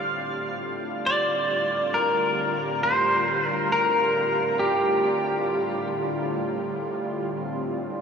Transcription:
Already playing: A2 D3 G3 C4 F4 F5
1.06 D5
1.94 A#4
2.83 C5
3.48 A#4
3.72 A#4
4.59 G4
6.36 A2
6.49 G3
6.56 D3
7.31 C4

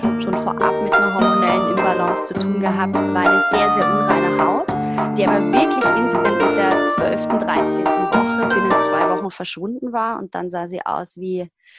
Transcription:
0.03 D#2 A#3, darbuka dum
0.19 darbuka tek
0.33 darbuka tek
0.48 darbuka tek
0.60 D#4 G4 A#4, darbuka tek
0.92 F5, darbuka tek
1.19 A#1 A#3 D#5, darbuka tek
1.35 darbuka tek
1.47 A#1 D5, darbuka tek
1.77 D#4 G4 A#4 C5, darbuka tek
1.94 darbuka tek
2.07 darbuka tek
2.35 G2 G3, darbuka dum
2.51 darbuka tek
2.66 darbuka tek
2.80 darbuka tek
2.93 D4 G4 A#4, darbuka tek
3.25 F5, darbuka tek
3.51 D2 D3 D#5, darbuka tek
3.67 darbuka tek
3.80 D2 D5
4.09 D4 G4 A#4 C5, darbuka tek
4.24 darbuka tek
4.39 darbuka tek
4.68 D2 D3, darbuka dum
4.84 darbuka tek
4.98 darbuka tek
5.13 darbuka tek
5.26 D4 F4 A4, darbuka tek
5.53 G4, darbuka tek
5.81 A1 F3 A#4
5.85 darbuka tek
6.00 darbuka tek
6.13 A1, darbuka tek
6.25 C5
6.40 D4 F4 A4 A#4, darbuka tek
6.58 darbuka tek
6.71 D5, darbuka tek
6.97 D#2 D#3, darbuka dum
7.16 darbuka tek
7.30 darbuka tek
7.43 darbuka tek
7.55 D#4 G4 A#4, darbuka tek
7.86 G4, darbuka tek
8.00 darbuka tek
8.12 A#1 A#3 A#4, darbuka tek, darbuka dum
8.29 darbuka tek
8.42 A#1, darbuka tek
8.50 C5
8.58 darbuka tek
8.70 D#4 G4 A#4 D5, darbuka tek
8.87 darbuka tek
9.01 darbuka tek
9.16 darbuka tek

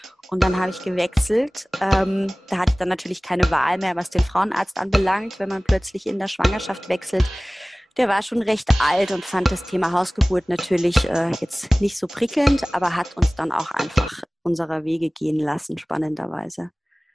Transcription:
0.04 closed hi-hat
0.23 closed hi-hat
0.42 kick, cross-stick, closed hi-hat
0.80 closed hi-hat
0.99 closed hi-hat
1.17 kick, closed hi-hat
1.55 closed hi-hat
1.73 cross-stick, closed hi-hat
1.91 kick, cross-stick, closed hi-hat
2.29 closed hi-hat
2.48 closed hi-hat
2.67 kick, closed hi-hat
3.05 closed hi-hat
3.24 closed hi-hat
3.43 kick, cross-stick, closed hi-hat
3.81 closed hi-hat
4.01 closed hi-hat
4.19 kick, closed hi-hat
4.56 closed hi-hat
4.76 closed hi-hat
4.93 kick, cross-stick, closed hi-hat
5.31 closed hi-hat
5.50 closed hi-hat
5.69 kick, closed hi-hat
6.07 closed hi-hat
6.26 closed hi-hat
6.44 kick, cross-stick, closed hi-hat
6.83 closed hi-hat
7.02 closed hi-hat
7.20 kick, crash
8.70 kick, crash, cabasa
9.08 closed hi-hat, cabasa
9.27 closed hi-hat, cabasa
9.46 kick, cross-stick, closed hi-hat
9.64 cabasa
9.84 closed hi-hat, cabasa
10.04 closed hi-hat
10.21 kick, closed hi-hat, cabasa
10.58 cross-stick, closed hi-hat, cabasa
10.78 closed hi-hat, cabasa
10.95 kick, cross-stick, closed hi-hat
11.15 cabasa
11.33 closed hi-hat, cabasa
11.53 closed hi-hat
11.72 kick, closed hi-hat, cabasa
12.09 closed hi-hat, cabasa
12.28 closed hi-hat, cabasa
12.47 kick, cross-stick, closed hi-hat
12.65 cabasa
12.84 closed hi-hat, cabasa
13.05 closed hi-hat
13.22 kick, closed hi-hat, cabasa
13.59 closed hi-hat, cabasa
13.79 cross-stick, closed hi-hat, cabasa
13.96 kick, cross-stick, closed hi-hat

